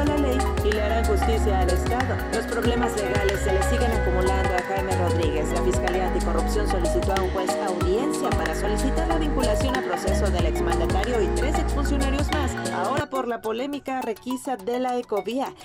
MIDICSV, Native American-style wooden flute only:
0, 0, Header, 1, 2, 480
1, 0, Start_track
1, 0, Tempo, 645161
1, 51, Time_signature, 4, 2, 24, 8
1, 9673, End_track
2, 0, Start_track
2, 0, Title_t, "Native American-style wooden flute"
2, 0, Program_c, 0, 77
2, 49, Note_on_c, 0, 68, 96
2, 532, Note_on_c, 0, 77, 86
2, 543, Note_off_c, 0, 68, 0
2, 1015, Note_on_c, 0, 66, 77
2, 1026, Note_off_c, 0, 77, 0
2, 1733, Note_off_c, 0, 66, 0
2, 1971, Note_on_c, 0, 70, 91
2, 2194, Note_off_c, 0, 70, 0
2, 2211, Note_on_c, 0, 73, 85
2, 2246, Note_on_c, 0, 71, 93
2, 2253, Note_off_c, 0, 73, 0
2, 2451, Note_on_c, 0, 72, 105
2, 2462, Note_off_c, 0, 71, 0
2, 2548, Note_off_c, 0, 72, 0
2, 2548, Note_on_c, 0, 73, 105
2, 2928, Note_on_c, 0, 71, 96
2, 2939, Note_off_c, 0, 73, 0
2, 3644, Note_off_c, 0, 71, 0
2, 3648, Note_on_c, 0, 70, 67
2, 3873, Note_off_c, 0, 70, 0
2, 9673, End_track
0, 0, End_of_file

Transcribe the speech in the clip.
a la ley y le harán justicia al Estado. Los problemas legales se le siguen acumulando a Jaime Rodríguez. La Fiscalía Anticorrupción corrupción solicitó a un juez audiencia para solicitar la vinculación a proceso del exmandatario y tres exfuncionarios más, ahora por la polémica requisa de la ecovía.